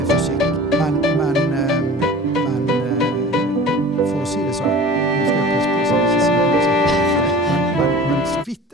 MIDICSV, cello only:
0, 0, Header, 1, 2, 480
1, 0, Start_track
1, 0, Key_signature, 1, "major"
1, 0, Tempo, 633580
1, 70, Time_signature, 3, 2, 24, 8
1, 1031, Tempo, 654308
1, 3431, Tempo, 628272
1, 6344, End_track
2, 0, Start_track
2, 0, Title_t, "Cello"
2, 0, Program_c, 0, 42
2, 70, Note_on_c, 0, 52, 62
2, 131, Note_off_c, 0, 52, 0
2, 305, Note_on_c, 0, 52, 55
2, 366, Note_off_c, 0, 52, 0
2, 553, Note_on_c, 0, 52, 56
2, 614, Note_off_c, 0, 52, 0
2, 783, Note_on_c, 0, 52, 45
2, 844, Note_off_c, 0, 52, 0
2, 1023, Note_on_c, 0, 52, 44
2, 1081, Note_off_c, 0, 52, 0
2, 1264, Note_on_c, 0, 52, 43
2, 1323, Note_off_c, 0, 52, 0
2, 1498, Note_on_c, 0, 50, 49
2, 1557, Note_off_c, 0, 50, 0
2, 1755, Note_on_c, 0, 50, 41
2, 1814, Note_off_c, 0, 50, 0
2, 1996, Note_on_c, 0, 50, 44
2, 2054, Note_off_c, 0, 50, 0
2, 2242, Note_on_c, 0, 50, 43
2, 2301, Note_off_c, 0, 50, 0
2, 2492, Note_on_c, 0, 50, 41
2, 2551, Note_off_c, 0, 50, 0
2, 2725, Note_on_c, 0, 50, 39
2, 2783, Note_off_c, 0, 50, 0
2, 3444, Note_on_c, 0, 67, 62
2, 4374, Note_off_c, 0, 67, 0
2, 4406, Note_on_c, 0, 65, 58
2, 4877, Note_on_c, 0, 67, 58
2, 4888, Note_off_c, 0, 65, 0
2, 5355, Note_on_c, 0, 65, 55
2, 5366, Note_off_c, 0, 67, 0
2, 5833, Note_off_c, 0, 65, 0
2, 5836, Note_on_c, 0, 64, 49
2, 6079, Note_on_c, 0, 62, 49
2, 6091, Note_off_c, 0, 64, 0
2, 6317, Note_on_c, 0, 64, 57
2, 6328, Note_off_c, 0, 62, 0
2, 6344, Note_off_c, 0, 64, 0
2, 6344, End_track
0, 0, End_of_file